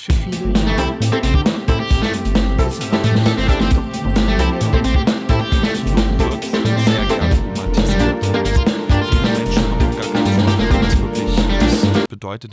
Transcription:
0.10 A1 A3 C4 G4, kick, closed hi-hat
0.32 closed hi-hat, high conga
0.44 G1
0.55 snare, closed hi-hat
0.67 A3, low conga
0.78 C2 C4 E4 G4 A4, closed hi-hat, high conga
1.00 A2, closed hi-hat
1.12 C4 E4 G4 A4, high conga
1.23 A1 C4, closed hi-hat
1.34 G4, kick
1.45 snare, closed hi-hat, high conga
1.68 A2 C4 E4 G4 A4, kick, closed hi-hat
1.80 G4, high conga
1.90 A1, kick, closed hi-hat
2.02 A3, snare
2.13 closed hi-hat, high conga
2.25 G1, closed hi-hat
2.35 snare, closed hi-hat
2.58 C2 C4 E4 G4 A4, kick, closed hi-hat, high conga
2.71 closed hi-hat
2.81 closed hi-hat
2.92 C4 E4 G4 A4, snare, high conga
3.03 A2 A3, closed hi-hat, low conga
3.15 A2, snare
3.25 A4, snare, closed hi-hat, high conga
3.37 G1 C4, snare
3.48 A1 C4 D4 E4 G4 A4, kick, closed hi-hat
3.60 G1 C4, snare, high conga, low conga
3.71 A1, kick, closed hi-hat
3.94 closed hi-hat, high conga
4.05 G1
4.16 snare, closed hi-hat
4.28 A3, low conga
4.38 C2 C4 E4 G4 A4, closed hi-hat, high conga
4.61 A2, closed hi-hat
4.73 C4 E4 G4 A4, kick, high conga
4.84 A1 C4, closed hi-hat
4.94 G4, kick
5.07 snare, closed hi-hat, high conga
5.29 A2 C4 E4 G4 A4, kick, closed hi-hat
5.40 G4, high conga
5.52 A1, kick, closed hi-hat
5.63 A3, snare
5.74 closed hi-hat, high conga
5.85 G1, closed hi-hat
5.97 snare, closed hi-hat
6.09 low conga
6.19 C2 C4 E4 G4 A4, kick, closed hi-hat, high conga
6.31 closed hi-hat
6.42 closed hi-hat
6.53 C4 E4 G4 A4, snare, high conga
6.64 A2 G3, closed hi-hat, low conga
6.76 A2 C4
6.87 A4, snare, closed hi-hat, high conga
6.98 G1 G4
7.09 C4 E4 G4 A4, closed hi-hat
7.21 E2 G3, high conga, low conga
7.31 G1 G3 D4 F4 A4 A#4, kick, closed hi-hat
7.55 closed hi-hat, high conga
7.66 F1
7.77 snare, closed hi-hat
7.89 G3, low conga
7.99 A#1 A#3 D4 F4 G4, closed hi-hat, high conga
8.22 G2, closed hi-hat
8.34 A#3 D4 F4 G4, high conga
8.45 G1 A#3, closed hi-hat
8.56 F4, kick
8.66 snare, closed hi-hat, high conga
8.89 G2 A#3 D4 F4 G4, kick, closed hi-hat
9.01 F4, high conga
9.12 G1, kick, closed hi-hat
9.24 G3, snare
9.35 closed hi-hat, high conga
9.46 F1, closed hi-hat
9.57 snare, closed hi-hat
9.79 A#1 A#3 D4 F4 G4, kick, closed hi-hat, high conga
9.92 closed hi-hat
10.02 closed hi-hat
10.14 A#3 D4 F4 G4, snare, high conga
10.25 G2 G3, closed hi-hat, low conga
10.36 G2, snare
10.47 G4, snare, closed hi-hat, high conga
10.59 F1 A#3, snare
10.70 G1 A#3 C4 D4 F4 G4, kick, closed hi-hat
10.81 F1 A#3, snare, high conga, low conga
10.92 G1, kick, closed hi-hat
11.15 closed hi-hat, high conga
11.27 F1
11.37 snare, closed hi-hat
11.50 G3, low conga
11.60 A#1 A#3 D4 F4 G4, snare, closed hi-hat, high conga
11.72 snare, closed hi-hat
11.83 G2, snare, closed hi-hat
11.94 A#3 D4 F4 G4, snare, closed hi-hat, high conga

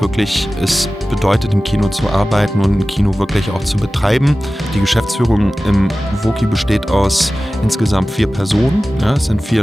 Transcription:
Already playing: G4 D5 F5 C6
0.03 G1 F3 G3 C4 D4 G4, kick, closed hi-hat
0.19 F3 G3 C4 D4 G4
0.36 G1, kick, snare, closed hi-hat
0.52 F3 G3 C4 D4 F4 G4, closed hi-hat
0.68 G1 F3 G3 C4 D4 G4, snare, closed hi-hat
0.85 closed hi-hat
1.01 G1 F3 G3 C4 D4 G4 A4, closed hi-hat
1.17 F3 G3 C4 D4 G4, closed hi-hat
1.33 G1 F3 G3 C4 D4 G4, kick, closed hi-hat
1.50 F3 G3 C4 D4 G4
1.66 G1, closed hi-hat
1.82 F3 G3 C4 D4 G4, closed hi-hat
1.99 G1 F3 G3 C4 D4 A4, snare, closed hi-hat
2.15 closed hi-hat
2.31 G1 F3 G3 C4 D4 A4, closed hi-hat
2.48 F3 G3 C4 D4 B4, closed hi-hat
2.64 G1 F3 G3 C4 D4 G4, kick, closed hi-hat
2.80 F3 G3 C4 D4 G4, closed hi-hat
2.96 G1 F3 G3 C4 D4 G4, kick, closed hi-hat
3.13 F3 G3 C4 D4 A4, closed hi-hat
3.29 G1, snare, closed hi-hat
3.45 F3 G3 C4 D4 B4, closed hi-hat
3.62 G1, kick, closed hi-hat
3.78 F3 G3 C4 D4 B4, closed hi-hat
3.94 C2 E3 G3 B3 C4 G4 B5, kick, closed hi-hat
4.11 E3 G3 B3 C4 G4
4.27 C2, closed hi-hat
4.43 E3 G3 B3 C4 G4, closed hi-hat
4.59 C2 E3 G3 B3 C4 A4 B4, snare, closed hi-hat
4.76 closed hi-hat
4.92 C2 E3 G3 B3 C4 A4, closed hi-hat
5.08 E3 G3 B3 C4 B4, closed hi-hat
5.25 C2 E3 G3 B3 C4 G4 C5, kick, closed hi-hat
5.41 E3 G3 B3 C4 G4
5.57 C2, kick, snare, closed hi-hat
5.74 E3 G3 B3 C4 G4, closed hi-hat
5.90 C2 E3 G3 B3 C4 G4 E5, snare, closed hi-hat
6.06 closed hi-hat
6.23 C2 E3 G3 B3 C4 G4, closed hi-hat
6.39 E3 G3 B3 C4 G4, closed hi-hat
6.55 C2 E3 G3 B3 C4 G4 D5, kick, closed hi-hat
6.71 E3 G3 B3 C4 G4
6.88 C2, closed hi-hat
7.04 E3 G3 B3 C4 G4, closed hi-hat
7.20 C2 E3 G3 B3 C4 A4 C5, snare, closed hi-hat
7.37 closed hi-hat
7.53 C2 E3 G3 B3 C4 G4 A4, closed hi-hat
7.69 E3 G3 B3 C4 B4, closed hi-hat
7.86 C2 E3 G3 B3 C4 G4, kick, closed hi-hat
8.02 E3 G3 B3 C4 G4, closed hi-hat
8.18 C2, kick, closed hi-hat
8.34 E3 G3 B3 C4 G4, closed hi-hat
8.51 C2 E3 G3 B3 C4 G4, snare, closed hi-hat
8.67 closed hi-hat
8.83 C2 E3 G3 B3 C4 G4, closed hi-hat
9.00 E3 G3 B3 C4 G4, closed hi-hat
9.16 D#2 G3 A#3 D4 D#4 A#4 D#5, kick, closed hi-hat
9.32 G3 D4 D#4 A#4
9.49 D#2, closed hi-hat

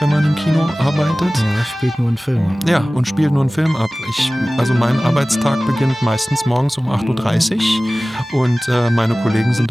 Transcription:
0.00 A5
0.08 G2 G5
0.22 G2 E5
0.39 D#5
0.52 D3 D5
0.66 G2 E5
0.80 G2 D#5
0.96 D5
1.10 C5
1.22 G2 A4
1.36 G4
2.36 E2
2.49 G2
2.78 D3
2.93 G2
3.07 G2
3.50 G2
3.66 C6
3.92 D6
4.04 C6
4.18 C3 A5
4.32 G5
4.46 C3 A5
4.60 G3 G5
4.75 A2 E5
4.91 D5
5.02 E3 D5
5.17 A2 E5
5.31 A2 D5
5.47 D5
5.61 C5
5.74 A2 A4
5.91 A4
6.87 G2
7.01 A2
7.29 E3
7.43 A2
7.58 A2 C6
7.89 D6
8.00 A2 C6
8.14 A5
8.30 C6
8.46 A5
8.57 G5
8.72 A5
8.88 G5
8.98 E5
9.14 G2
9.28 G2 G5
9.57 D3

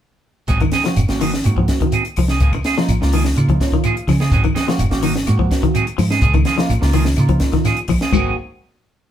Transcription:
0.48 G#1 F#3 C4 D#4 G#4, kick, closed hi-hat, shekere
0.60 D#3, muted clean electric guitar stroke, kick, closed hi-hat, claves
0.72 C4 D#4 G#4, snare, closed hi-hat, shekere
0.84 F3 A#3 C4 F#4, snare, closed hi-hat
0.96 F#1, closed hi-hat, claves, shekere
1.08 G#1 A#3 C4 F#4, muted clean electric guitar stroke, snare, closed hi-hat
1.20 D#3 F#3 C4 D#4 G#4, open hi-hat, shekere
1.33 muted clean electric guitar stroke, snare
1.44 G#2 A#3 C4 F#4, muted clean electric guitar stroke, closed hi-hat, claves, shekere
1.57 F3, kick
1.68 muted clean electric guitar stroke, kick, snare, closed hi-hat, shekere
1.81 D#3, kick, closed hi-hat
1.92 C4 D#4 G#4, closed hi-hat, claves, shekere
2.05 muted clean electric guitar stroke, closed hi-hat
2.16 C2 F3, muted clean electric guitar stroke, open hi-hat, claves, shekere
2.28 C4 D#4 G#4, snare, closed hi-hat
2.40 C#2 F3 A#3 G#4, muted clean electric guitar stroke, kick, closed hi-hat, shekere
2.53 muted clean electric guitar stroke, kick, closed hi-hat, claves
2.64 F4 G#4, snare, closed hi-hat, shekere
2.77 F3 A#3 D#4 F4, muted clean electric guitar stroke, snare, closed hi-hat
2.88 A#1, closed hi-hat, claves, shekere
3.01 C#2 A#3 D#4 F4, muted clean electric guitar stroke, snare
3.12 D#3 F3 A#3 F4 G#4, open hi-hat, shekere
3.25 muted clean electric guitar stroke, snare
3.36 C#3 A#3 D#4 F4, muted clean electric guitar stroke, closed hi-hat, claves, shekere
3.49 F3, kick, closed hi-hat
3.60 C#5, muted clean electric guitar stroke, kick, snare, closed hi-hat, shekere
3.72 D#3, kick, closed hi-hat
3.84 F3 A#3 F4 G#4 F5, closed hi-hat, claves, shekere
3.97 muted clean electric guitar stroke, closed hi-hat
4.08 C#3 F3 G#5, muted clean electric guitar stroke, kick, snare, open hi-hat, claves, shekere
4.20 A#3 F4 G#4, snare, closed hi-hat
4.31 G#1 F#3 C4 D#4 G#4, kick, closed hi-hat, shekere
4.44 D#3, muted clean electric guitar stroke, kick, closed hi-hat, claves
4.55 F#3 C4 D#4 G#4, snare, closed hi-hat, shekere
4.67 F3 A#3 C4 F#4, muted clean electric guitar stroke, snare, closed hi-hat
4.78 F#1, closed hi-hat, claves, shekere
4.91 G#1 A#3 C4 F#4, muted clean electric guitar stroke, snare, closed hi-hat
5.02 D#3 F#3 C4 D#4, open hi-hat, shekere
5.15 muted clean electric guitar stroke, snare
5.26 G#2 A#3 C4 F#4, muted clean electric guitar stroke, closed hi-hat, claves, shekere
5.39 F3, kick
5.51 muted clean electric guitar stroke, kick, snare, closed hi-hat, shekere
5.63 D#3, kick, closed hi-hat
5.74 F#3 C4 D#4 G#4, closed hi-hat, claves, shekere
5.87 muted clean electric guitar stroke, closed hi-hat
5.98 G#2 F3, muted clean electric guitar stroke, open hi-hat, claves, shekere
6.10 C4 D#4 G#4, snare
6.22 C#2 F3 G#4, muted clean electric guitar stroke, kick, closed hi-hat, shekere
6.34 D#3, muted clean electric guitar stroke, kick, closed hi-hat, claves
6.45 F3 A#3 F4 G#4, snare, closed hi-hat, shekere
6.56 F3 A#3 D#4 F4, muted clean electric guitar stroke, snare, closed hi-hat
6.69 A#1, closed hi-hat, claves, shekere
6.81 C#2 A#3 D#4 F4, muted clean electric guitar stroke, snare
6.93 D#3 F3 A#3 F4 G#4, open hi-hat, shekere
7.05 muted clean electric guitar stroke, snare
7.16 C#3 A#3 D#4 F4, muted clean electric guitar stroke, closed hi-hat, claves, shekere
7.29 F3, kick, closed hi-hat
7.40 muted clean electric guitar stroke, kick, snare, closed hi-hat, shekere
7.53 D#3, kick, snare, closed hi-hat
7.65 F3 F4 G#4, muted clean electric guitar stroke, snare, closed hi-hat, claves, shekere
7.77 muted clean electric guitar stroke, closed hi-hat
7.88 A#1 F3, muted clean electric guitar stroke, kick, open hi-hat, claves, shekere
8.01 A#3 F4 G#4, snare, closed hi-hat
8.12 G#1 G#2 F#3 A#3 C4 D#4 F#4 G#4, kick, claves, shekere

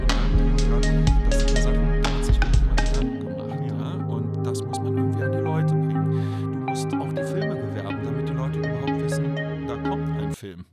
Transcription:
Already playing: D#1 D#3 A#3 C#4 G#4 C#5 D#5
0.09 C#4, clap, closed hi-hat
0.34 D#1
0.58 closed hi-hat
0.83 D#5, closed hi-hat
1.07 D#1 C#4, kick, closed hi-hat
1.31 C#5, closed hi-hat
1.40 closed hi-hat
1.48 closed hi-hat
1.56 D#5, closed hi-hat
2.05 C#4, clap, closed hi-hat
2.29 D#1, kick
2.42 cross-stick
2.53 D#1, kick, closed hi-hat
2.77 D#5, cross-stick, closed hi-hat
2.86 closed hi-hat
2.94 closed hi-hat
3.02 G#2 D#3 C4 G4
3.27 C5
3.51 G5
4.00 C4
4.73 G5
4.97 C4
5.21 C5
5.46 G5
5.95 C4
6.68 G5
6.92 D#2 C#4 G#4
7.17 C#5
7.42 D#5
7.90 C#4
8.63 D#5
8.87 C#4
9.12 C#5
9.37 D#5
9.85 C#4

